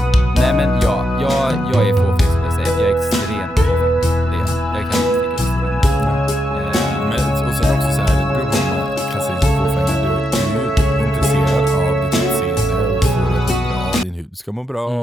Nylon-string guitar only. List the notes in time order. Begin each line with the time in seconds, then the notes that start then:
Already playing: F#4
0.37 D#4
1.74 B4
2.20 G#4
2.65 B4
3.57 B4
4.93 B4
5.84 G#4
6.29 G#4
6.74 F#4
7.64 E4
8.54 G#4
9.43 A4
9.88 E4
10.79 G#4
11.24 A4
12.14 F#4
13.05 G#4
13.50 F#4